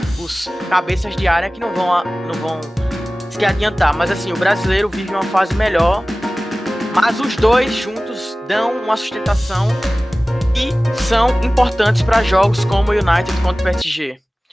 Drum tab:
CC |x---------------|----------------|----------------|----------------|
HH |----------------|xxxxxxxxxxxxxxxx|xxxxxxxxxxxxxxxx|xxxxxxxx--------|
CP |----------------|----------------|----------------|----------------|
SD |o---o---o---o---|o---o---o---o-o-|o-o-o-o-o-oooooo|oooooo----------|
BD |o-----o-o-------|---o----o-o-----|o-----o-o-------|---o------------|

CC |x---------------|----------------|
HH |xxxxxxxxxxxxxxxx|xxxxxxxxxxxxxxxx|
CP |----x-------x---|----x-------x---|
SD |----o-------o---|----o-------o---|
BD |o-----o-o-------|---o----o-o-----|